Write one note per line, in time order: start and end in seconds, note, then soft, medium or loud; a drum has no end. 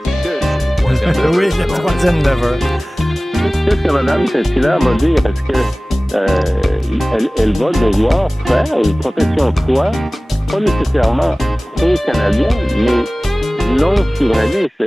0.05 0.22 C2 medium
0.05 0.18 C3 medium
0.05 0.81 D5 loud
0.05 crash medium
0.23 closed hi-hat medium
0.41 0.58 D2 medium
0.41 0.55 A#2 medium
0.41 0.55 D#4 medium
0.41 0.55 G4 medium
0.41 0.55 C5 medium
0.41 closed hi-hat medium
0.60 0.77 C2 medium
0.60 closed hi-hat medium
0.78 1.27 C2 medium
0.78 0.91 C3 medium
0.78 kick loud
0.78 cross-stick loud
0.78 closed hi-hat medium
0.82 1.18 C5 medium
0.96 closed hi-hat soft
1.14 1.28 C3 medium
1.14 1.28 D#4 medium
1.14 1.29 G4 medium
1.14 1.53 A#4 medium
1.14 1.29 C5 medium
1.14 closed hi-hat medium
1.33 muted clean electric guitar stroke soft
1.33 cross-stick medium
1.33 closed hi-hat soft
1.51 1.68 F1 medium
1.51 1.90 G#4 loud
1.51 closed hi-hat loud
1.69 1.82 D#3 medium
1.69 closed hi-hat medium
1.87 2.05 G1 medium
1.87 2.01 F3 medium
1.87 2.01 F4 medium
1.87 2.27 G4 medium
1.87 2.02 G#4 medium
1.87 2.02 C5 loud
1.87 closed hi-hat medium
2.06 2.23 G#1 medium
2.06 closed hi-hat medium
2.24 2.57 G#1 medium
2.24 2.38 C3 medium
2.24 2.64 F4 medium
2.24 kick loud
2.24 cross-stick loud
2.24 closed hi-hat medium
2.43 closed hi-hat soft
2.61 2.78 D2 medium
2.61 2.74 C3 medium
2.61 2.74 F4 medium
2.61 2.74 G4 medium
2.61 2.75 G#4 medium
2.61 2.75 C5 medium
2.61 closed hi-hat medium
2.79 muted clean electric guitar stroke soft
2.79 closed hi-hat medium
2.97 3.15 D#2 loud
2.97 3.11 D#3 medium
2.97 3.37 F4 medium
2.97 closed hi-hat medium
3.16 closed hi-hat medium
3.33 3.52 F2 medium
3.33 3.48 A#2 medium
3.33 3.47 A#3 medium
3.33 3.48 D#4 medium
3.33 3.48 G4 medium
3.33 closed hi-hat medium
3.38 4.32 G4 medium
3.53 3.69 D#2 medium
3.53 closed hi-hat soft
3.71 4.20 D#2 loud
3.71 3.84 C3 medium
3.71 kick loud
3.71 cross-stick loud
3.71 closed hi-hat medium
3.89 closed hi-hat soft
4.07 4.21 C3 medium
4.07 4.21 A#3 medium
4.07 4.21 D#4 medium
4.07 4.21 G4 medium
4.07 closed hi-hat medium
4.26 muted clean electric guitar stroke medium
4.26 cross-stick medium
4.26 closed hi-hat soft
4.32 4.79 F4 medium
4.45 4.61 G#1 loud
4.45 closed hi-hat loud
4.62 4.75 D#3 medium
4.62 closed hi-hat medium
4.80 4.98 A#1 medium
4.80 4.94 F3 medium
4.80 4.94 D#4 medium
4.80 4.95 G#4 medium
4.80 4.95 C5 medium
4.80 closed hi-hat medium
4.99 5.16 C2 medium
4.99 closed hi-hat medium
5.17 5.50 C2 medium
5.17 5.31 C3 medium
5.17 kick loud
5.17 cross-stick loud
5.17 closed hi-hat medium
5.36 closed hi-hat medium
5.53 5.71 A#1 medium
5.53 5.67 C3 medium
5.53 5.67 D#4 medium
5.53 5.68 G#4 medium
5.53 5.68 C5 loud
5.53 open hi-hat medium
5.73 closed hi-hat medium
5.90 6.07 C2 loud
5.90 6.03 C3 medium
5.90 closed hi-hat medium
6.09 closed hi-hat medium
6.26 6.44 D2 medium
6.26 6.40 A#2 medium
6.26 6.40 D#4 medium
6.26 6.41 G4 medium
6.26 6.41 C5 medium
6.26 closed hi-hat medium
6.46 6.63 C2 medium
6.46 closed hi-hat soft
6.63 7.12 C2 medium
6.63 6.77 C3 medium
6.63 kick loud
6.63 cross-stick loud
6.63 closed hi-hat medium
6.83 closed hi-hat soft
7.00 7.13 C3 medium
7.00 7.14 D#4 medium
7.00 7.14 G4 medium
7.00 7.14 C5 medium
7.00 closed hi-hat medium
7.19 muted clean electric guitar stroke soft
7.19 closed hi-hat soft
7.37 7.54 F1 loud
7.37 closed hi-hat loud
7.55 7.68 D#3 medium
7.55 closed hi-hat medium
7.73 7.91 G1 medium
7.73 7.87 F3 medium
7.73 7.87 F4 medium
7.73 7.87 G#4 medium
7.73 7.88 C5 medium
7.73 closed hi-hat medium
7.93 8.09 G#1 medium
7.93 closed hi-hat medium
8.10 8.43 G#1 medium
8.10 8.23 C3 medium
8.10 kick loud
8.10 cross-stick loud
8.10 closed hi-hat medium
8.30 closed hi-hat soft
8.45 8.64 D2 medium
8.45 8.60 C3 medium
8.45 8.60 F4 medium
8.45 8.60 G#4 medium
8.45 8.61 C5 loud
8.45 closed hi-hat medium
8.64 muted clean electric guitar stroke soft
8.64 closed hi-hat medium
8.83 9.01 D#2 loud
8.83 8.96 D#3 medium
8.83 closed hi-hat medium
9.02 closed hi-hat medium
9.19 9.37 F2 medium
9.19 9.33 A#2 medium
9.19 9.33 A#3 medium
9.19 9.33 D#4 medium
9.19 9.34 G4 medium
9.19 closed hi-hat medium
9.39 9.55 D#2 medium
9.39 closed hi-hat medium
9.56 10.05 D#2 medium
9.56 9.69 C3 medium
9.56 kick loud
9.56 cross-stick loud
9.56 closed hi-hat medium
9.75 closed hi-hat soft
9.93 10.06 C3 medium
9.93 10.06 A#3 medium
9.93 10.07 D#4 medium
9.93 10.07 G4 medium
9.93 closed hi-hat medium
10.12 muted clean electric guitar stroke soft
10.12 cross-stick medium
10.12 closed hi-hat soft
10.30 10.47 G#1 medium
10.30 closed hi-hat loud
10.48 10.61 D#3 medium
10.48 cross-stick medium
10.48 closed hi-hat medium
10.66 10.83 A#1 medium
10.66 10.79 F3 medium
10.66 10.80 D#4 medium
10.66 10.80 G#4 medium
10.66 10.80 C5 medium
10.66 closed hi-hat medium
10.85 11.02 C2 medium
10.85 closed hi-hat medium
11.03 11.36 C2 medium
11.03 11.16 C3 medium
11.03 kick loud
11.03 cross-stick loud
11.03 closed hi-hat medium
11.22 closed hi-hat soft
11.40 11.57 A#1 medium
11.40 11.53 C3 medium
11.40 11.53 D#4 medium
11.40 11.53 G#4 medium
11.40 11.54 C5 medium
11.40 closed hi-hat medium
11.59 closed hi-hat medium
11.76 11.93 C2 medium
11.76 11.89 C3 medium
11.76 12.47 D5 medium
11.76 closed hi-hat medium
11.96 closed hi-hat medium
12.13 12.30 D2 medium
12.13 12.26 A#2 medium
12.13 12.26 D#4 medium
12.13 12.27 G4 medium
12.13 12.27 C5 medium
12.13 closed hi-hat medium
12.32 12.48 C2 medium
12.32 closed hi-hat medium
12.50 12.98 C2 medium
12.50 12.62 C3 medium
12.50 12.89 C5 medium
12.50 kick loud
12.50 cross-stick loud
12.50 closed hi-hat medium
12.69 closed hi-hat soft
12.86 12.99 C3 medium
12.86 13.00 D#4 medium
12.86 13.00 G4 medium
12.86 13.22 A#4 medium
12.86 13.00 C5 medium
12.86 closed hi-hat medium
13.04 muted clean electric guitar stroke soft
13.04 closed hi-hat soft
13.24 13.40 F1 medium
13.24 13.97 G#4 medium
13.24 closed hi-hat medium
13.42 13.54 D#3 medium
13.42 closed hi-hat medium
13.59 13.76 G1 medium
13.59 13.72 F3 medium
13.59 13.72 F4 medium
13.59 13.73 G#4 medium
13.59 13.73 C5 medium
13.59 closed hi-hat medium
13.78 13.94 G#1 medium
13.78 closed hi-hat medium
13.96 14.29 G#1 medium
13.96 14.09 C3 medium
13.96 14.35 A#4 medium
13.96 kick loud
13.96 cross-stick loud
13.96 closed hi-hat medium
14.15 closed hi-hat medium
14.32 14.49 D2 medium
14.32 14.45 C3 medium
14.32 14.46 F4 medium
14.32 14.46 G#4 medium
14.32 14.47 C5 loud
14.32 14.65 C5 loud
14.32 open hi-hat medium
14.51 muted clean electric guitar stroke soft
14.51 closed hi-hat medium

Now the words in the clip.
lien. C'est le troisième never. Oui, le troisième never. qu'est-ce que Mme Saint-Hilaire va dire? Est-ce que euh, elle, elle, va devoir faire une profession de foi, pas nécessairement pro-canadienne, mais non souverainiste.